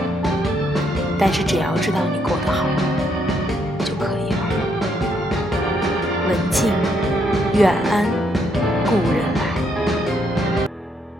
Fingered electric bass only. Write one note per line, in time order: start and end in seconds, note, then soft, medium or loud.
0.00 0.37 F2 medium
0.45 0.88 D2 loud
0.95 1.21 F2 medium
1.26 1.43 C2 medium
1.47 1.98 A1 loud
1.97 2.40 A2 medium
2.47 2.91 D2 loud
2.98 3.24 D#2 medium
3.29 3.46 C2 medium
3.49 3.92 G1 loud
4.00 4.43 A#1 medium
4.50 4.94 A1 loud
5.01 5.27 G1 medium
5.31 5.49 F#1 medium
5.52 5.95 F1 medium
6.03 6.46 F2 medium
6.53 6.96 F1 loud
7.03 7.29 C2 medium
7.33 7.51 B1 medium
7.54 7.97 A#1 loud
8.05 8.47 F2 medium
8.55 9.07 A#1 loud
9.05 9.31 F2 medium
9.36 9.53 E2 medium
9.56 9.99 D#2 medium
10.07 10.49 A#1 medium
10.57 10.66 C2 loud